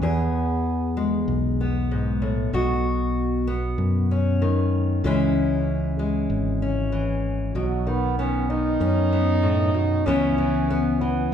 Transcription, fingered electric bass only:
0.02 1.24 E2 medium
1.28 2.49 B1 medium
2.53 3.75 B1 medium
3.78 5.00 F#2 medium
5.04 6.26 C#2 medium
6.30 7.51 G#1 medium
7.55 8.77 B1 medium
8.80 10.02 F#2 medium
10.07 11.28 C#2 medium

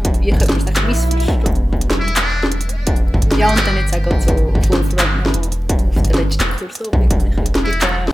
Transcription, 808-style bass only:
0.00 0.30 E1 medium
0.32 0.39 G1 medium
0.40 0.94 G1 loud
0.93 1.27 B1 medium
1.46 3.13 E1 loud
3.14 3.22 G1 medium
3.23 4.54 G1 loud
4.55 4.63 G1 medium
4.63 5.33 G1 loud
5.34 5.95 E1 medium
5.96 6.04 G1 medium
6.05 6.39 G1 loud
6.40 6.56 E1 medium
6.93 7.09 B1 loud
7.11 8.11 E1 loud

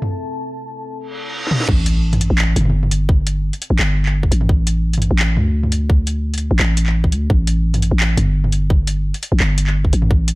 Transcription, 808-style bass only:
1.69 2.29 A1 loud
2.30 2.55 A1 loud
2.56 3.52 G1 loud
3.70 3.78 A1 loud
3.79 4.31 G1 medium
4.31 5.10 A1 loud
5.11 5.38 A1 loud
5.37 6.50 D2 loud
6.51 6.59 A1 loud
6.59 7.14 A1 loud
7.12 7.28 D2 loud
7.30 7.90 A1 loud
7.91 8.16 A1 loud
8.17 9.13 G1 loud
9.32 9.40 A1 loud
9.40 9.92 G1 medium
9.93 10.35 A1 loud

